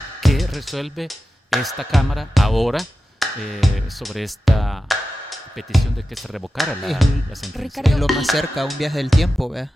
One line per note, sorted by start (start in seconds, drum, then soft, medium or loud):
0.25 kick medium
0.25 closed hi-hat medium
0.40 closed hi-hat soft
0.54 closed hi-hat soft
0.67 closed hi-hat medium
1.10 closed hi-hat medium
1.53 finger snap loud
1.94 kick medium
1.94 closed hi-hat soft
2.37 kick loud
2.37 closed hi-hat medium
2.79 closed hi-hat medium
3.22 finger snap loud
3.22 closed hi-hat medium
3.63 kick medium
3.63 closed hi-hat medium
4.05 closed hi-hat medium
4.48 kick medium
4.90 finger snap loud
4.90 closed hi-hat medium
5.32 closed hi-hat medium
5.74 kick loud
5.74 closed hi-hat medium
6.17 closed hi-hat medium
6.60 finger snap loud
6.60 closed hi-hat medium
7.01 kick medium
7.01 closed hi-hat medium
7.43 closed hi-hat medium
7.86 kick medium
8.09 cross-stick medium
8.28 finger snap loud
8.28 closed hi-hat medium
8.70 closed hi-hat medium
9.12 kick loud
9.12 closed hi-hat medium